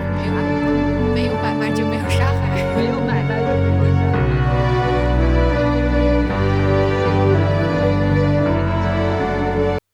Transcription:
Already playing: F#1 F#2 B3 D4
0.25 F#3 A4 D5 A5
0.61 F#1 G3 A3 D4 A4
0.97 F#3 B3 A4 D5 A5
1.32 F#1 A3 D4 A4
1.67 F#3 A4 D5 A5
2.03 F#1 F#2 F#3 A#4 C#5 F#5
2.40 C#3 A#4 C#5 F#5
2.75 F#1 D3 A#3 C#4 C#5
3.10 C#3 A#4 C#5 F#5
3.45 F#1 A#3 C#4 C#5
3.80 C#3 A#4 C#5 F#5
4.14 B1 B2 F#4
4.49 F#3 B4 D5
4.82 B1 G3 B3 D4 B4
5.19 F#3 E4 B4 D5
5.55 B1 B3 D4 B4
5.93 F#3 B4 D5
6.30 G1 G2 G4 B4 D5
6.67 D3 B4 D5
7.03 G1 E3 B3 D4 B4
7.37 D3 E4 B4 D5
7.73 G1 B3 D4 B4
8.10 D3 B4 D5
8.45 F#1 F#2 E4
8.83 F#3 A4 D5 F#5
9.19 F#1 G3 A3 D4 F#4
9.56 F#3 A4 D5 F#5

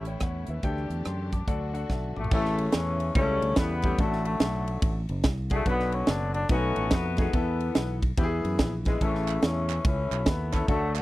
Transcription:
Already playing: A1 A2 E3 A3 C#4 E4
0.05 C#5 G5, closed hi-hat
0.20 E2 C#5 F#5, kick, cross-stick, closed hi-hat
0.47 D#2 B4 E5, closed hi-hat
0.63 D2 D3 D4 G4 A4 G5, kick, closed hi-hat
0.77 cross-stick
0.90 E2, closed hi-hat
1.05 F#2 G5 C6, cross-stick, closed hi-hat
1.32 A5 D6, kick, closed hi-hat
1.48 D2 D3 F#3 D4 F#4 A4 F#5, kick, closed hi-hat
1.73 D4 F#4 A4 F#5, closed hi-hat
1.90 B1 E5 A5, kick, snare
2.16 A#1 A3 A5 D6, mid tom
2.24 floor tom
2.31 A1 A2 C#3 E3 A3 C#4 E4 A4, kick, crash
2.45 snare
2.58 ride
2.72 E2 E3 A3 C#4, snare, ride
3.00 ride
3.15 C#2 C#3 E3 G3 A3 C#4 E4 G4, kick, ride
3.22 A4
3.42 D2, ride
3.56 E2 E3 G3 B3, kick, snare, ride
3.82 G3 A3 C#4 E4 G4, kick, ride
3.98 A1 A2 D3 F#3 A3 D4 F#4 A4, kick, ride
4.13 snare
4.25 D3 F#3 A3, ride
4.40 B1, snare, ride
4.68 ride
4.82 A1, kick, ride
5.09 F#1, ride
5.23 C2, kick, snare, ride
5.50 A3 D4 F#4 G#4, kick, ride
5.66 B1 B2 D3 F#3 B3 D4 F#4 B4, kick, ride
5.79 snare
5.92 C#4, ride
6.07 F#1 D4, snare, ride
6.34 D4, ride
6.49 B1 B2 A3 B3 C#4 D#4 F#4 B4, kick, ride
6.76 A1, ride
6.91 F2 B3, kick, snare, ride
7.17 E3 A3 B3 D#4 F#4 G#4, kick, snare, ride
7.33 E2 E3 B3 E4 A4, kick, ride
7.60 ride
7.75 B1, snare, ride
8.03 kick, ride
8.18 E2 E3 B3 E4 G4, kick, ride
8.24 G#4
8.45 F#2, ride
8.59 A#1, kick, snare, ride
8.85 G#3 B3 E4 G#4, kick, snare, ride
9.01 A1 A2 C#3 E3 A3 C#4 E4 A4, kick, ride
9.15 snare
9.28 clap, ride
9.42 E2 E3 A3 C#4, snare, ride
9.70 clap, ride
9.85 C#2 A3 C#4 E4, kick, ride
10.11 B1, clap, ride
10.26 D#2 B3, kick, snare, ride
10.52 C#4 E4 A4, kick, snare, clap, ride
10.67 D2 D3 F#3 A3 D4 F#4 A4, kick, ride
10.94 D3 F#3 A3, clap, ride

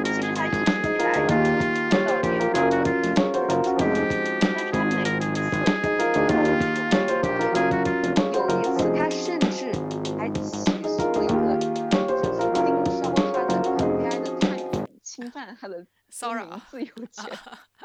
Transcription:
Already playing: G#1 F3 G#3 C4 D#4
0.04 A#4, closed hi-hat
0.21 G#4, closed hi-hat
0.35 G#4, closed hi-hat
0.52 G#1, kick, closed hi-hat
0.66 snare, closed hi-hat
0.84 D#4 G#4, kick, closed hi-hat
0.99 F4 A#4, closed hi-hat
1.14 D2 D#4 G#4, closed hi-hat
1.27 D#2 D#3 A#3 F4, kick, closed hi-hat
1.32 F4 G4
1.45 closed hi-hat
1.60 kick, closed hi-hat
1.76 closed hi-hat
1.91 G4 C#5, snare, closed hi-hat
2.08 G4 C5, closed hi-hat
2.23 A#1 G4, kick, closed hi-hat
2.39 F4 A#4, closed hi-hat
2.52 F#1 F#3 C#4 G#4, closed hi-hat
2.56 F4 A#4
2.71 F#4, closed hi-hat
2.85 F4, kick, closed hi-hat
3.03 F1, closed hi-hat
3.16 G#4 C#5, snare, closed hi-hat
3.34 F#4 C5, closed hi-hat
3.48 F#1 F4 A#4, closed hi-hat
3.64 C#4 F#4, closed hi-hat
3.76 F1 F3 C4, kick, closed hi-hat
3.80 G#3 D#4 G4
3.95 closed hi-hat
4.10 kick, closed hi-hat
4.26 closed hi-hat
4.41 snare, closed hi-hat
4.58 closed hi-hat
4.72 G#1 G#4, kick, closed hi-hat
4.91 closed hi-hat
5.05 A#4, closed hi-hat
5.20 G#4, closed hi-hat
5.35 G#4, closed hi-hat
5.53 G#1, kick, closed hi-hat
5.66 snare, closed hi-hat
5.84 D#4 G#4, kick, closed hi-hat
5.99 F4 A#4, closed hi-hat
6.14 D2 D#4 G#4, closed hi-hat
6.27 D#2 D#3 A#3 F4, kick, closed hi-hat
6.32 F4 G4
6.45 closed hi-hat
6.60 kick, closed hi-hat
6.75 closed hi-hat
6.91 G4 C#5, snare, closed hi-hat
7.08 G4 C5, closed hi-hat
7.23 A#1 G4, kick, closed hi-hat
7.39 F4 A#4, closed hi-hat
7.51 F#1 F#3 C#4, closed hi-hat
7.56 F4 G#4 A#4
7.71 F#4, kick, closed hi-hat
7.85 F4, kick, closed hi-hat
8.03 F1, closed hi-hat
8.16 G#4 C#5, snare, closed hi-hat
8.34 F#4 C5, closed hi-hat
8.48 F#1 F4 A#4, closed hi-hat
8.64 C#4 F#4, closed hi-hat
8.75 F3 C4, closed hi-hat
8.79 F1 D#4 G#4, kick
9.11 closed hi-hat
9.25 closed hi-hat
9.41 snare, closed hi-hat
9.58 closed hi-hat
9.73 G#1, kick, closed hi-hat
9.91 closed hi-hat
10.05 closed hi-hat
10.35 kick, closed hi-hat
10.53 G#1, closed hi-hat
10.66 snare, closed hi-hat
10.84 D#4 G#4, closed hi-hat
10.99 F4 A#4, kick, closed hi-hat
11.14 D2 D#4 G#4, closed hi-hat
11.27 D#2 D#3 A#3, kick, closed hi-hat
11.31 F4 G4
11.61 closed hi-hat
11.75 closed hi-hat
11.91 G4 C#5, snare, closed hi-hat
12.08 G4 C5, closed hi-hat
12.23 A#1, kick, closed hi-hat
12.39 F4 A#4, closed hi-hat
12.51 F#1 F#3 C#4, closed hi-hat
12.56 F4 A#4
12.85 kick, closed hi-hat
13.03 F1, closed hi-hat
13.16 G#4 C#5, snare, closed hi-hat
13.34 F#4 C5, closed hi-hat
13.48 F#1 F4 A#4, closed hi-hat
13.64 C#4 F#4, closed hi-hat
13.76 F1 F3 C4, kick, closed hi-hat
13.80 D#4 G#4
14.11 closed hi-hat
14.26 closed hi-hat
14.41 snare, closed hi-hat
14.58 closed hi-hat
14.73 G#1, kick, closed hi-hat

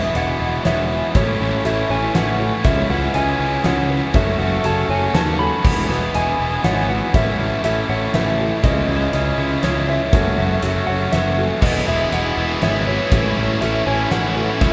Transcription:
Already playing: E3 G#3 B3 E4 F#4 B4 E5 G#5
0.14 E1 E3 G#3 B3 E4 D#5 F#5, closed hi-hat
0.40 E1 G#3 B3 E4
0.64 E1 E3 G#3 B3 E4 C#5 E5, snare, closed hi-hat
0.91 B4
1.14 A1 A2 E3 A3 C#4 E4 A4 B4 C#5, kick, closed hi-hat
1.40 A1 A3 C#4 E4
1.64 A1 E3 A3 C#4 E4 A4 E5, closed hi-hat
1.90 A1 A3 C#4 E4 C#5 G#5
2.14 A1 A2 E3 A3 C#4 E4 B4 F#5, snare, closed hi-hat
2.40 A4
2.64 C#2 C#3 G#3 C#4 E4 D#5 E5, kick, closed hi-hat
2.90 C#2 G#3 C#4 E4 B4 F#5
3.14 C#2 C#3 G#3 C#4 D#5 G#5, closed hi-hat
3.18 E4
3.39 C#2 C#4 E4
3.44 G#3
3.64 C#2 C#3 G#3 C#4 E4 C#5 F#5, snare, closed hi-hat
3.90 B4
4.14 F#1 F#3 A3 C#4 F#4 A4 E5 G#5, kick, closed hi-hat
4.39 F#1 A3 C#4 F#4
4.63 F#1 F#3 A3 C#4 F#4 A4 A5, closed hi-hat
4.88 F#1 A3 C#4 F#4 C#5 G#5
5.14 D#2 F#3 A3 C#4 F#4 B4 A5, snare, closed hi-hat
5.39 A4 B5
5.64 E1 E3 G#3 B3 E4 F#4 D#5, kick, crash
5.88 E1 G#3 B3 E4 B4
6.14 E1 E3 G#3 B3 E4 D#5 G#5, closed hi-hat
6.38 E1 G#3 B3 E4
6.63 G#1 E3 G#3 B3 E4 C#5 F#5, snare, closed hi-hat
6.89 B4 F#5
7.13 A1 A2 E3 A3 C#4 E4 A4 B4 C#5 E5, kick, closed hi-hat
7.38 A1 A3 C#4 E4
7.63 A1 E3 A3 C#4 E4 A4 E5, closed hi-hat
7.88 A1 A3 C#4 E4 C#5 F#5
8.13 A1 A2 E3 A3 C#4 E4 B4 E5, snare, closed hi-hat
8.40 A4
8.63 C#2 C#3 G#3 C#4 E4 D#5, kick, closed hi-hat
8.88 C#2 G#3 C#4 E4 B4
9.13 C#2 C#3 G#3 C#4 E4 D#5, closed hi-hat
9.37 C#2 G#3 C#4 E4
9.62 C#2 C#3 G#3 C#4 E4 C#5, snare, closed hi-hat
9.89 B4 E5
10.12 F#1 F#3 A3 C#4 F#4 A4 E5 G#5, kick, closed hi-hat
10.37 F#1 A3 C#4 F#4
10.62 F#1 F#3 A3 C#4 F#4 A4, closed hi-hat
10.87 F#1 A3 C#4 F#4 C#5 F#5
11.12 F#1 F#3 A3 C#4 F#4 B4 E5, snare, closed hi-hat
11.38 A4
11.61 E1 E3 G#3 B3 E4 F#4 D#5, kick, crash
11.86 E1 G#3 B3 E4 B4 E5
12.11 E1 E3 G#3 B3 E4 D#5 F#5, closed hi-hat
12.36 E1 G#3 B3 E4
12.61 G#1 E3 G#3 B3 E4 C#5 E5, snare, closed hi-hat
12.86 G#3 B3 E4 B4 C#5
13.11 A1 A2 E3 A3 C#4 E4 A4 B4 C#5 G#5, kick, closed hi-hat
13.36 A1 A3 C#4 E4
13.61 A1 E3 A3 C#4 E4 A4 E5, closed hi-hat
13.85 A1 A3 C#4 E4 C#5 G#5
14.11 A1 A2 E3 A3 C#4 E4 B4 F#5, snare, closed hi-hat
14.36 A3 C#4 E4 A4
14.60 C#2 C#3 G#3 C#4 E4 B4 D#5 E5, kick, closed hi-hat

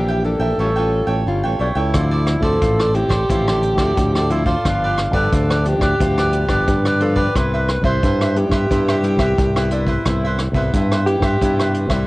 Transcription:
Already playing: A#1 E3 A#3 D4 G4
0.08 A#4 E5 G5
0.24 A#3 D4 G4 A4, muted cavaquinho stroke
0.39 A#1 A#4 E5 G5
0.58 A1 A2 G3 C#4 E4 F4 A4 C#5 G5
0.76 G3 C#4 F4 A4 C#5 G5
1.07 A1 A4 C#5 G5
1.26 G1 G3 C#4 F4
1.44 A1 A4 C#5 G5
1.59 B1 D4 E4 A4 C#5 G5
1.75 C#2 E4 A4 C#5 G5
1.94 D2 D3 F3 C4 E4 F4 A4 C5 D5, kick, cross-stick, closed hi-hat
2.11 A4 C5 D5
2.26 muted cavaquinho stroke, cross-stick, closed hi-hat
2.41 D2 F3 C4 E4 A4 C5 D5, kick
2.61 A1 A2 F4 A4 C5 D5, kick, closed hi-hat
2.79 A4 C5 D5, cross-stick
2.94 F3 C4 E4 G4, muted cavaquinho stroke, closed hi-hat
3.08 A1 A4 C5 D5, kick, cross-stick, closed hi-hat
3.29 A1 D3 F3 C4 E4 F4 A4 C5 D5, kick, closed hi-hat
3.48 A4 C5 D5, cross-stick, closed hi-hat
3.63 closed hi-hat
3.76 D2 F3 C4 E4 A4 C5 D5, kick, cross-stick, closed hi-hat
3.97 D2 A2, kick, closed hi-hat
4.15 A4 C5 D5, cross-stick
4.30 F3 C4 E4 F4 A4 C5 D5, closed hi-hat
4.46 F4 A4 C5 D5, kick
4.65 G1 G2 F3 B3 D4 F4 G4 B4 D5, kick, cross-stick, closed hi-hat
4.84 G4 B4 D5
4.98 muted cavaquinho stroke, cross-stick, closed hi-hat
5.11 G1 F3 B3 D4 A4 B4 D5, kick, closed hi-hat
5.15 G4
5.32 D2 D3 F4 G4 B4 D5, kick, closed hi-hat
5.50 G4 B4 D5, cross-stick, closed hi-hat
5.60 A4
5.65 F3 B3 D4 G4, muted cavaquinho stroke, closed hi-hat
5.78 D2 B4 D5, kick, cross-stick
5.83 G4
5.99 D2 G2 F3 B3 D4 F4 G4 B4 D5, kick, closed hi-hat
6.18 G4 B4 D5, cross-stick
6.33 closed hi-hat
6.47 G1 F3 B3 D4 B4 D5, kick, cross-stick, closed hi-hat
6.51 G4
6.67 G2 D3, kick, closed hi-hat
6.85 G4 B4 D5, cross-stick
7.00 F3 B3 D4 F4 G4 A4 B4 D5, closed hi-hat
7.16 G4 B4 D5, kick
7.35 C2 C3 G3 B3 E4 B4 C5 E5, kick, cross-stick, closed hi-hat
7.54 B4 C5 E5
7.69 muted cavaquinho stroke, cross-stick, closed hi-hat
7.82 C2 G3 E4 C5 E5, kick
7.86 B4
8.03 G2 E4 B4 C5 E5, kick, closed hi-hat
8.21 B4 C5 E5, cross-stick
8.36 G3 B3 E4 G4, muted cavaquinho stroke, closed hi-hat
8.49 G2 C5 E5, kick, cross-stick, closed hi-hat
8.53 B4
8.70 G2 C3 G3 B3 E4 B4 C5 E5, kick, closed hi-hat
8.88 B4 C5 E5, cross-stick, closed hi-hat
9.03 G3 B3 E4, closed hi-hat
9.17 C2 C5 E5, kick, cross-stick, closed hi-hat
9.21 B4
9.38 C2 G2, kick, closed hi-hat
9.56 G3 B3 E4 B4 C5 E5, cross-stick
9.71 D4 E4 B4 C5 E5, closed hi-hat
9.87 E4 B4 C5 E5, kick
10.06 C2 C3 G3 B3 E4 B4 C5 E5, kick, cross-stick, closed hi-hat
10.25 B4 C5 E5
10.38 muted cavaquinho stroke, cross-stick, closed hi-hat
10.52 C2 G3 B3 E5, kick, closed hi-hat
10.56 E4 B4 C5
10.73 G2 E4 B4 C5 E5, kick, closed hi-hat
10.92 B4 C5 E5, cross-stick, closed hi-hat
11.06 G3 B3 E4 G4, muted cavaquinho stroke, closed hi-hat
11.20 G2 E5, kick, cross-stick
11.24 B4 C5
11.41 G2 C3 G3 B3 E4 B4 C5 E5, kick, closed hi-hat
11.59 B4 C5 E5, cross-stick
11.74 closed hi-hat
11.87 C2 G3 E4 B4 C5 E5, kick, cross-stick, closed hi-hat

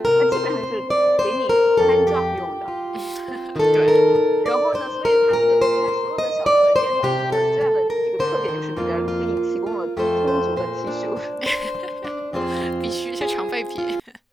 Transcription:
Already playing: C4
0.05 C3 A#4
0.32 C5
0.63 muted steel-string acoustic guitar stroke
0.90 D5
1.19 C5, muted steel-string acoustic guitar stroke
1.49 A#4
1.77 F2 A4
2.07 G4
2.37 muted steel-string acoustic guitar stroke
2.68 F4
2.96 muted steel-string acoustic guitar stroke
3.28 C4
3.56 D#3 D#4 A4
3.88 A#4
4.15 muted steel-string acoustic guitar stroke
4.46 D5
4.73 C5, muted steel-string acoustic guitar stroke
5.05 A#4
5.30 A#2 A#4
5.62 C5
5.88 muted steel-string acoustic guitar stroke
6.18 D#5
6.46 D5, muted steel-string acoustic guitar stroke
6.76 C5
7.03 C3 G4
7.32 A4
7.61 muted steel-string acoustic guitar stroke
7.90 A#4
8.19 D3 C5
8.48 D#3
8.77 F2 A#3 F4
9.08 F4
9.37 muted steel-string acoustic guitar stroke
9.67 F4
9.97 F2 A3 F4 A4 C5
10.28 C5
10.56 A#2 C5
10.87 D4
11.16 muted steel-string acoustic guitar stroke
11.46 C5
11.74 muted steel-string acoustic guitar stroke
12.04 D4
12.33 F2 C4 F4 G#4 C5
12.63 F4
12.91 muted steel-string acoustic guitar stroke
13.21 G#4
13.49 muted steel-string acoustic guitar stroke
13.78 F4

